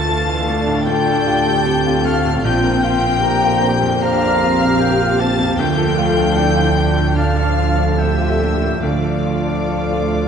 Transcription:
0.00 0.83 D2 medium
0.00 2.41 D2 medium
0.00 2.41 D3 medium
0.00 5.43 D3 medium
0.00 0.20 A3 medium
0.00 0.27 F4 medium
0.00 0.08 A4 medium
0.00 2.41 A4 loud
0.00 0.82 A5 loud
0.00 0.83 A6 loud
0.07 0.47 E3 medium
0.07 0.85 A3 medium
0.07 0.39 A4 medium
0.07 0.88 F5 loud
0.27 0.59 F4 medium
0.46 0.79 A3 medium
0.46 0.86 D4 loud
0.68 0.99 A2 medium
0.86 1.19 A3 medium
0.86 1.67 D4 medium
0.86 1.27 F4 loud
0.86 2.03 G5 loud
0.86 2.06 G5 loud
0.86 2.44 A5 loud
0.86 2.05 G6 loud
1.07 1.39 A4 medium
1.26 1.58 F4 medium
1.26 2.43 G4 loud
1.46 1.78 A3 medium
1.65 3.23 C4 medium
1.65 1.98 A4 medium
1.86 2.18 F4 medium
2.05 2.37 A3 medium
2.05 2.45 F5 loud
2.05 2.44 F5 loud
2.05 2.44 F6 loud
2.25 2.45 A2 medium
2.43 5.55 A#1 loud
2.43 3.98 A#1 medium
2.43 5.55 A#2 medium
2.43 2.83 F4 loud
2.43 5.43 C5 loud
2.43 3.98 G5 loud
2.43 4.02 G5 loud
2.43 2.85 G5 loud
2.43 3.98 G6 loud
2.64 2.95 A#4 medium
2.83 3.22 F4 loud
2.83 3.15 F4 medium
2.83 3.24 F5 loud
3.03 3.35 C4 medium
3.22 4.01 A#3 medium
3.22 5.55 G4 loud
3.22 3.55 A#4 medium
3.22 3.74 A#5 loud
3.43 3.75 F4 medium
3.62 3.94 C4 medium
3.82 4.14 F2 medium
4.01 4.34 C4 medium
4.01 4.40 D4 loud
4.01 5.20 F5 loud
4.01 4.83 A#5 loud
4.01 5.20 F6 loud
4.22 4.53 A#4 medium
4.40 5.59 C4 loud
4.40 4.73 F4 medium
4.61 4.92 C4 medium
4.80 5.12 A#4 medium
4.80 5.22 G5 loud
5.00 5.32 F4 medium
5.19 5.51 C4 medium
5.19 5.59 F5 medium
5.19 5.59 A5 loud
5.19 5.59 A6 loud
5.39 5.59 F2 medium
5.58 8.79 D2 loud
5.58 7.12 D2 medium
5.58 8.78 D3 medium
5.58 7.13 F3 loud
5.58 5.99 A#3 medium
5.58 6.37 F4 loud
5.58 7.13 A4 loud
5.58 7.13 G5 loud
5.58 6.86 G5 loud
5.58 6.00 G5 medium
5.58 7.16 G6 loud
5.78 6.10 A4 medium
5.98 6.38 A3 loud
5.98 6.30 F4 medium
5.98 6.40 F5 medium
6.17 6.49 D4 medium
6.36 6.74 D4 medium
6.36 6.77 E4 medium
6.36 6.68 A4 medium
6.36 7.18 G5 loud
6.56 6.88 F4 medium
6.76 7.99 D4 medium
6.76 7.08 D4 medium
6.96 7.29 A2 medium
7.15 8.80 F3 medium
7.15 7.49 D4 medium
7.15 8.80 A4 loud
7.15 7.99 F5 loud
7.15 7.97 F5 loud
7.15 8.00 A5 medium
7.15 7.97 F6 loud
7.37 7.70 A4 medium
7.58 7.91 F4 medium
7.78 8.11 D4 medium
7.97 8.39 C4 medium
7.97 8.83 G4 medium
7.97 8.32 A4 medium
7.97 8.82 E5 loud
7.97 8.83 E5 loud
7.97 8.81 G5 medium
7.97 8.83 E6 loud
8.20 8.53 F4 medium
8.39 8.83 A#3 medium
8.39 8.75 D4 medium
8.62 8.96 A2 medium
8.82 10.28 D2 medium
8.82 10.28 D3 medium
8.82 10.28 F3 medium
8.82 10.28 A3 medium
8.82 10.28 F4 medium
8.82 10.28 A4 medium
8.82 10.28 D5 medium
8.82 10.28 F5 medium
8.82 10.28 D6 loud
9.05 9.39 A4 medium
9.26 9.61 F4 medium
9.48 9.83 D4 soft
9.69 10.04 A4 medium
9.91 10.26 F4 medium
10.13 10.28 D4 soft

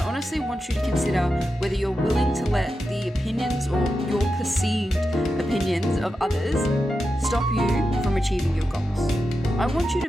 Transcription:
0.00 0.34 F#2 medium
0.00 kick soft
0.00 hi-hat pedal medium
0.00 ride medium
0.04 0.35 G#5 medium
0.22 ride medium
0.35 0.56 D#2 medium
0.35 kick soft
0.40 0.71 F#5 medium
0.57 muted upright bass stroke soft
0.70 1.05 C2 medium
0.70 kick soft
0.70 hi-hat pedal medium
0.70 ride medium
0.76 1.26 D#5 medium
0.83 snare soft
0.92 1.38 C#3 medium
0.92 1.38 F3 medium
0.92 1.38 B3 medium
0.92 1.38 D#4 medium
0.92 snare soft
1.05 1.39 C#2 medium
1.05 kick soft
1.05 ride medium
1.31 1.74 F5 medium
1.40 1.74 A#1 medium
1.40 kick soft
1.40 hi-hat pedal soft
1.40 ride medium
1.62 ride medium
1.75 2.09 B1 medium
1.75 kick soft
1.97 2.43 C#3 medium
1.97 2.43 F3 medium
1.97 2.43 B3 medium
1.97 2.44 D#4 medium
2.10 2.31 C#2 medium
2.10 kick soft
2.10 hi-hat pedal medium
2.10 ride medium
2.15 2.46 G#5 loud
2.33 muted upright bass stroke soft
2.45 2.66 G#1 medium
2.45 kick soft
2.45 ride medium
2.51 2.81 F#5 medium
2.67 snare soft
2.80 3.14 A#1 medium
2.80 kick soft
2.80 hi-hat pedal soft
2.80 ride medium
2.86 3.36 D#5 medium
3.02 ride soft
3.15 3.49 C2 medium
3.15 kick soft
3.15 ride medium
3.37 3.84 F#5 medium
3.37 snare soft
3.50 3.84 C#2 medium
3.50 kick soft
3.50 hi-hat pedal medium
3.50 ride medium
3.73 4.18 C3 medium
3.73 4.18 G#3 medium
3.73 4.18 A#3 medium
3.73 4.19 F#4 medium
3.85 4.19 D#2 medium
3.85 kick soft
3.85 ride medium
3.98 snare soft
4.09 snare soft
4.20 4.54 F2 medium
4.20 4.55 G#5 medium
4.20 kick soft
4.20 hi-hat pedal medium
4.20 ride medium
4.43 snare soft
4.56 4.90 F#2 medium
4.56 kick soft
4.56 ride medium
4.60 4.90 F#5 medium
4.91 5.25 D#2 medium
4.91 kick soft
4.91 hi-hat pedal medium
4.91 ride medium
4.95 5.46 D#5 medium
5.12 5.58 D#3 medium
5.12 5.58 A3 medium
5.12 5.58 C#4 medium
5.12 5.58 F4 medium
5.12 ride soft
5.25 5.36 F2 medium
5.25 kick soft
5.25 ride medium
5.36 5.48 D#2 medium
5.36 snare soft
5.49 5.60 C#2 medium
5.49 5.93 F5 medium
5.49 snare soft
5.60 5.94 F#2 medium
5.60 kick soft
5.60 hi-hat pedal medium
5.60 ride medium
5.82 5.94 D#3 medium
5.82 5.94 A3 medium
5.82 5.94 C#4 medium
5.82 5.95 F4 medium
5.82 ride medium
5.95 6.16 G#2 medium
5.95 kick soft
6.17 6.31 G#4 medium
6.17 muted upright bass stroke soft
6.30 6.64 F2 medium
6.30 6.34 G#4 medium
6.30 kick soft
6.30 hi-hat pedal medium
6.30 ride medium
6.36 6.54 A4 medium
6.52 6.98 C#3 medium
6.52 6.98 G#3 medium
6.52 6.98 A#3 medium
6.52 6.98 D#4 medium
6.52 6.66 C5 medium
6.52 kick soft
6.52 ride soft
6.65 6.85 C#2 medium
6.65 kick soft
6.65 ride medium
6.70 6.89 C#5 medium
6.86 7.01 F5 medium
6.86 muted upright bass stroke soft
7.00 7.34 C2 loud
7.00 kick soft
7.00 hi-hat pedal medium
7.00 ride medium
7.04 7.23 G#5 medium
7.22 7.36 C6 medium
7.22 snare medium
7.34 7.69 A#1 medium
7.34 kick soft
7.34 ride medium
7.40 7.59 C#6 loud
7.57 8.02 C#3 medium
7.57 8.02 G#3 medium
7.57 8.03 A#3 medium
7.57 8.03 F4 medium
7.57 7.71 A#5 medium
7.57 snare soft
7.68 8.03 G#1 medium
7.68 kick soft
7.68 hi-hat pedal medium
7.68 ride medium
7.75 7.94 G#5 medium
7.91 8.06 F#5 medium
7.91 snare soft
8.04 8.38 G1 medium
8.04 kick soft
8.04 ride medium
8.10 9.08 G5 medium
8.39 8.73 F1 medium
8.39 kick soft
8.39 hi-hat pedal medium
8.39 ride medium
8.61 ride medium
8.74 9.08 G1 medium
8.74 kick soft
8.74 ride medium
8.97 9.42 D#3 medium
8.97 9.42 G3 medium
8.97 9.42 C#4 medium
8.97 9.42 F4 medium
9.09 9.43 A#1 medium
9.09 kick soft
9.09 hi-hat pedal medium
9.09 ride medium
9.31 ride medium
9.44 9.78 G#1 medium
9.44 9.64 C3 medium
9.44 9.64 G#3 medium
9.44 9.64 A#3 medium
9.44 9.64 F#4 medium
9.44 kick soft
9.44 ride medium
9.67 snare soft
9.79 9.90 D#2 loud
9.79 kick soft
9.79 hi-hat pedal medium
9.79 ride medium
9.84 10.03 A#5 medium
9.90 10.02 C2 medium
10.01 10.04 D#3 medium
10.01 10.04 A3 medium
10.01 10.04 C#4 medium
10.01 ride soft

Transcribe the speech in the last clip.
honestly want you to consider whether you're willing to let the opinions or your perceived opinions of others stop you from achieving your goals. I want you to